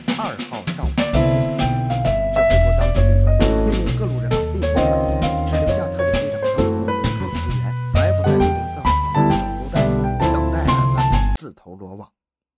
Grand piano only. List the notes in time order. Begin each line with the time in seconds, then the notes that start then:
0.99 D5
1.14 D3 B3 C4 E4 E5
1.60 G5
1.90 F5
2.05 E5
2.36 E5
2.81 D5
2.97 C#5
3.27 D#5
3.39 E3 A3 C#4 F#4
4.31 A4
4.63 C#5
4.74 D#3 C4 C#4 F4 D#5
5.23 F5
5.53 D#5
5.69 C#5
5.99 C#5
6.42 C5
6.57 E3 A3 C4 F#4 A4
6.88 B4
7.95 D#5
8.24 D3 G3 B3 G4 F#5
8.40 G5
8.85 B5
9.15 D3 G3 B3 E4 A5
9.30 G5
9.75 D3 G3 B3 D4 E5
10.04 G5
10.20 D3 F3 C4 E4 A5
10.68 C6
10.98 A5
11.14 G#5